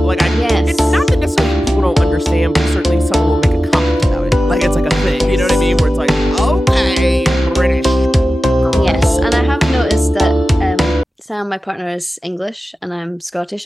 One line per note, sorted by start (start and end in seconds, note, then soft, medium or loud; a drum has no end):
0.00 0.11 D2 loud
0.00 0.17 D4 medium
0.00 0.17 E4 medium
0.00 0.17 F4 medium
0.00 0.17 A4 medium
0.20 0.41 D2 loud
0.20 0.46 D4 medium
0.20 0.46 E4 medium
0.20 0.46 F4 medium
0.20 0.46 A4 loud
0.20 snare loud
0.20 closed hi-hat medium
0.49 0.70 D2 medium
0.49 0.75 D4 medium
0.49 0.75 E4 medium
0.49 0.75 F4 medium
0.49 0.75 A4 medium
0.49 closed hi-hat medium
0.78 0.99 D2 loud
0.78 1.05 D4 loud
0.78 1.05 E4 loud
0.78 1.05 F4 loud
0.78 1.05 A4 loud
0.78 closed hi-hat medium
1.08 1.29 E2 medium
1.08 1.34 D4 medium
1.08 1.34 E4 medium
1.08 1.34 F4 medium
1.08 1.34 A4 medium
1.08 kick loud
1.08 closed hi-hat medium
1.38 1.58 D2 loud
1.38 1.64 D4 loud
1.38 1.64 E4 loud
1.38 1.64 F4 loud
1.38 1.64 G4 loud
1.38 snare loud
1.38 closed hi-hat medium
1.67 1.88 C2 medium
1.67 1.93 D4 medium
1.67 1.93 E4 medium
1.67 1.93 F4 medium
1.67 1.93 G4 medium
1.67 closed hi-hat medium
1.96 2.17 D2 loud
1.96 2.22 D4 loud
1.96 2.22 E4 loud
1.96 2.22 F4 loud
1.96 2.22 A4 loud
1.96 kick loud
1.96 closed hi-hat medium
2.26 2.46 D2 loud
2.26 2.52 D4 medium
2.26 2.52 E4 medium
2.26 2.52 F4 medium
2.26 2.52 A4 loud
2.26 closed hi-hat medium
2.55 2.76 D2 loud
2.55 2.81 D4 medium
2.55 2.81 E4 medium
2.55 2.81 F4 medium
2.55 2.81 A4 medium
2.55 snare loud
2.55 closed hi-hat medium
2.85 3.05 D2 loud
2.85 3.11 D4 medium
2.85 3.11 E4 medium
2.85 3.11 F4 medium
2.85 3.11 C5 medium
2.85 closed hi-hat medium
3.14 3.35 D2 loud
3.14 3.40 D4 loud
3.14 3.40 E4 loud
3.14 3.40 F4 loud
3.14 3.40 A4 loud
3.14 closed hi-hat medium
3.43 3.64 E2 loud
3.43 3.70 D4 medium
3.43 3.69 E4 medium
3.43 3.70 F4 medium
3.43 3.70 A4 medium
3.43 kick loud
3.43 closed hi-hat medium
3.73 3.94 D2 loud
3.73 3.99 D4 loud
3.73 3.99 E4 loud
3.73 3.99 F4 loud
3.73 3.99 B4 loud
3.73 snare loud
3.73 closed hi-hat medium
4.02 4.33 F1 medium
4.02 4.28 D4 medium
4.02 4.28 E4 medium
4.02 4.28 F4 medium
4.02 4.28 C5 loud
4.02 kick medium
4.02 closed hi-hat medium
4.32 4.52 G1 loud
4.32 4.58 B3 loud
4.32 4.58 D4 loud
4.32 4.58 G4 loud
4.32 4.58 B4 loud
4.32 kick loud
4.32 closed hi-hat medium
4.61 4.82 G1 loud
4.61 4.87 B3 medium
4.61 4.87 D4 medium
4.61 4.87 G4 medium
4.61 4.87 D5 medium
4.61 closed hi-hat medium
4.91 5.11 G1 loud
4.91 5.17 B3 medium
4.91 5.17 D4 medium
4.91 5.17 G4 medium
4.91 5.17 B4 medium
4.91 snare loud
4.91 closed hi-hat medium
5.20 5.41 G1 loud
5.20 5.46 B3 medium
5.20 5.46 D4 medium
5.20 5.46 G4 medium
5.20 5.46 B4 medium
5.20 closed hi-hat medium
5.49 5.80 G1 loud
5.49 5.75 B3 loud
5.49 5.75 D4 loud
5.49 5.75 G4 loud
5.49 5.75 B4 loud
5.49 closed hi-hat medium
5.79 5.99 A1 medium
5.79 6.05 B3 medium
5.79 6.05 D4 medium
5.79 6.05 G4 medium
5.79 6.05 B4 loud
5.79 kick loud
5.79 closed hi-hat medium
6.08 6.29 G1 loud
6.08 6.34 B3 loud
6.08 6.34 D4 loud
6.08 6.34 G4 loud
6.08 6.34 A4 loud
6.08 snare loud
6.08 closed hi-hat medium
6.38 6.58 B1 loud
6.38 6.64 B3 medium
6.38 6.64 D4 medium
6.38 6.64 G4 medium
6.38 6.64 B4 medium
6.38 closed hi-hat medium
6.67 6.88 C2 loud
6.67 6.93 C4 loud
6.67 6.93 E4 loud
6.67 6.93 G4 loud
6.67 6.93 C5 loud
6.67 kick loud
6.67 closed hi-hat medium
6.96 7.17 C2 loud
6.96 7.22 C4 medium
6.96 7.22 E4 medium
6.96 7.22 G4 medium
6.96 7.23 C5 medium
6.96 closed hi-hat medium
7.26 7.47 C2 loud
7.26 7.52 C4 medium
7.26 7.52 E4 medium
7.26 7.52 G4 medium
7.26 7.52 C5 loud
7.26 snare loud
7.26 closed hi-hat medium
7.55 7.76 C2 loud
7.55 7.81 C4 medium
7.55 7.81 E4 medium
7.55 7.81 G4 medium
7.55 7.81 C5 loud
7.55 closed hi-hat medium
7.84 8.05 C2 loud
7.84 8.11 C4 loud
7.84 8.11 E4 loud
7.84 8.11 G4 loud
7.84 8.11 C5 loud
7.84 closed hi-hat medium
8.14 8.35 D2 medium
8.14 8.40 C4 medium
8.14 8.40 E4 medium
8.14 8.40 G4 medium
8.14 8.40 C5 medium
8.14 kick loud
8.14 closed hi-hat medium
8.44 8.64 C2 medium
8.44 8.70 C4 loud
8.44 8.70 E4 loud
8.44 8.70 G4 loud
8.44 8.70 C5 loud
8.44 closed hi-hat medium
8.44 high tom medium
8.73 8.94 C2 medium
8.73 8.99 C4 medium
8.73 8.99 E4 medium
8.73 8.99 G4 medium
8.73 8.99 C5 medium
8.73 closed hi-hat medium
8.73 mid tom loud
8.88 floor tom loud
9.02 9.23 D2 loud
9.02 9.28 D4 loud
9.02 9.28 E4 loud
9.02 9.28 F4 loud
9.02 9.28 A4 loud
9.02 kick loud
9.02 closed hi-hat medium
9.32 9.52 D2 loud
9.32 9.58 D4 medium
9.32 9.58 E4 medium
9.32 9.58 F4 medium
9.32 9.58 A4 medium
9.32 closed hi-hat medium
9.61 9.82 D2 loud
9.61 9.87 D4 medium
9.61 9.87 E4 medium
9.61 9.87 F4 medium
9.61 9.87 A4 loud
9.61 snare loud
9.61 closed hi-hat medium
9.91 10.11 D2 loud
9.91 10.17 D4 medium
9.91 10.17 E4 medium
9.91 10.17 F4 medium
9.91 10.17 A4 loud
9.91 closed hi-hat medium
10.20 10.41 D2 loud
10.20 10.46 D4 loud
10.20 10.46 E4 loud
10.20 10.46 F4 loud
10.20 10.46 A4 loud
10.20 closed hi-hat medium
10.49 10.70 E2 medium
10.49 10.75 D4 medium
10.49 10.75 E4 medium
10.49 10.75 F4 medium
10.49 10.75 A4 loud
10.49 kick loud
10.49 closed hi-hat medium
10.79 11.00 D2 loud
10.79 11.03 D4 loud
10.79 11.03 E4 loud
10.79 11.03 F4 loud
10.79 11.03 B4 loud
10.79 snare loud
10.79 closed hi-hat medium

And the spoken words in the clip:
Like I, Yes. and not that necessarily even people don't understand, but certainly someone will make a comment about it. Like it's like a thing. You know what I mean? Where it's like, okay, British. Girl. Yes, and I have noticed that um, Sam, my partner, is English and I'm Scottish,